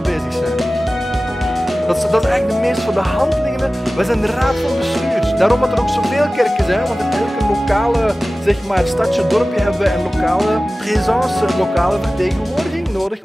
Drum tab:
CC |----------------|----------------|x---------------|----------------|
HH |xxxx--xxxxxx-xox|xxxx--xxx-xx--ox|--xx--xxxxxx-xox|x-xx--xxx-xx-xox|
CP |----x-------x---|----x-------x---|----x-------x---|----x-------x---|
SD |----oo------o---|----oo------o---|----oo------o---|----oo------o---|
BD |o-----o-o-o-----|o-----o-o-o---o-|o-----o-o-o-----|o-----o-o-o---o-|

CC |----------------|----------------|
HH |x-xx--xxxxxx--ox|x-xx-xxxxxxx--ox|
CP |----x-------x---|----x-------x---|
SD |----o-------o---|----o-------o---|
BD |o-----o-o-o-----|o-----o-o-o---o-|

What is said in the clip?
bezig zijn. Dat is, dat is eigenlijk de meest voor de hand liggende. Wij zijn de raad van bestuur. Daarom dat er ook zoveel kerken zijn, want in elke lokale zeg maar, stadje, dorpje hebben we een lokale presence, een lokale vertegenwoordiging nodig